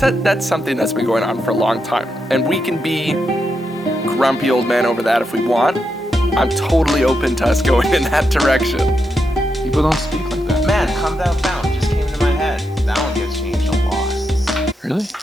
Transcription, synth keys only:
0, 0, Header, 1, 2, 480
1, 0, Start_track
1, 0, Key_signature, -3, "minor"
1, 0, Tempo, 379747
1, 68, Time_signature, 4, 2, 24, 8
1, 18616, End_track
2, 0, Start_track
2, 0, Title_t, "Synth keys"
2, 0, Program_c, 0, 88
2, 0, Control_c, 0, 64, 127
2, 21, Note_on_c, 0, 48, 66
2, 52, Note_on_c, 0, 55, 59
2, 82, Control_c, 0, 64, 0
2, 83, Note_on_c, 0, 63, 63
2, 114, Note_on_c, 0, 72, 72
2, 325, Control_c, 0, 64, 127
2, 3834, Note_off_c, 0, 48, 0
2, 3850, Note_off_c, 0, 55, 0
2, 3861, Note_on_c, 0, 53, 66
2, 3865, Note_off_c, 0, 63, 0
2, 3880, Note_off_c, 0, 72, 0
2, 3892, Note_on_c, 0, 65, 65
2, 3923, Control_c, 0, 64, 0
2, 3923, Note_on_c, 0, 56, 64
2, 3953, Note_on_c, 0, 72, 77
2, 4153, Control_c, 0, 64, 127
2, 7674, Note_off_c, 0, 53, 0
2, 7689, Note_off_c, 0, 65, 0
2, 7705, Note_off_c, 0, 56, 0
2, 7720, Note_off_c, 0, 72, 0
2, 7763, Control_c, 0, 64, 0
2, 18616, End_track
0, 0, End_of_file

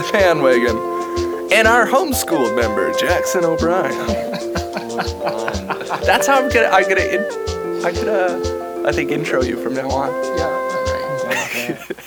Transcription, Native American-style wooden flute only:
0, 0, Header, 1, 2, 480
1, 0, Start_track
1, 0, Tempo, 323276
1, 2454, Time_signature, 12, 3, 24, 8
1, 16830, End_track
2, 0, Start_track
2, 0, Title_t, "Native American-style wooden flute"
2, 0, Program_c, 0, 77
2, 0, Note_on_c, 0, 65, 91
2, 290, Note_off_c, 0, 65, 0
2, 320, Note_on_c, 0, 65, 81
2, 2169, Note_off_c, 0, 65, 0
2, 3433, Note_on_c, 0, 74, 102
2, 3501, Note_on_c, 0, 72, 111
2, 3516, Note_off_c, 0, 74, 0
2, 3872, Note_off_c, 0, 72, 0
2, 3931, Note_on_c, 0, 72, 102
2, 5386, Note_on_c, 0, 67, 75
2, 5408, Note_off_c, 0, 72, 0
2, 5445, Note_on_c, 0, 65, 82
2, 5460, Note_off_c, 0, 67, 0
2, 6082, Note_off_c, 0, 65, 0
2, 9171, Note_on_c, 0, 74, 110
2, 10837, Note_on_c, 0, 70, 88
2, 10859, Note_off_c, 0, 74, 0
2, 10897, Note_on_c, 0, 69, 95
2, 10912, Note_off_c, 0, 70, 0
2, 11788, Note_off_c, 0, 69, 0
2, 11796, Note_on_c, 0, 69, 78
2, 13665, Note_off_c, 0, 69, 0
2, 14932, Note_on_c, 0, 72, 113
2, 16830, Note_off_c, 0, 72, 0
2, 16830, End_track
0, 0, End_of_file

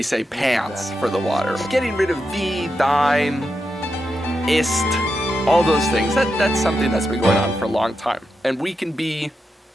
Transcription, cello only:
0, 0, Header, 1, 2, 480
1, 0, Start_track
1, 0, Key_signature, 1, "major"
1, 0, Tempo, 424929
1, 585, Time_signature, 4, 2, 24, 8
1, 1538, Tempo, 411805
1, 5858, Tempo, 431655
1, 10227, End_track
2, 0, Start_track
2, 0, Title_t, "Cello"
2, 0, Program_c, 0, 42
2, 584, Note_on_c, 0, 43, 43
2, 2014, Note_on_c, 0, 40, 37
2, 2031, Note_off_c, 0, 43, 0
2, 2496, Note_off_c, 0, 40, 0
2, 2503, Note_on_c, 0, 38, 43
2, 2981, Note_on_c, 0, 42, 41
2, 2999, Note_off_c, 0, 38, 0
2, 3455, Note_on_c, 0, 43, 48
2, 3472, Note_off_c, 0, 42, 0
2, 3943, Note_on_c, 0, 42, 44
2, 3960, Note_off_c, 0, 43, 0
2, 4408, Note_off_c, 0, 42, 0
2, 4415, Note_on_c, 0, 40, 57
2, 5355, Note_off_c, 0, 40, 0
2, 5363, Note_on_c, 0, 40, 63
2, 5856, Note_on_c, 0, 36, 61
2, 5872, Note_off_c, 0, 40, 0
2, 6324, Note_on_c, 0, 38, 72
2, 6340, Note_off_c, 0, 36, 0
2, 7271, Note_off_c, 0, 38, 0
2, 7277, Note_on_c, 0, 38, 76
2, 8014, Note_off_c, 0, 38, 0
2, 8271, Note_on_c, 0, 43, 84
2, 8536, Note_off_c, 0, 43, 0
2, 10227, End_track
0, 0, End_of_file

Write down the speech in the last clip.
good. say We need pants for the water. Getting rid of thee, thine, ist, all those things. That that's something that's been going on for a long time. And we can be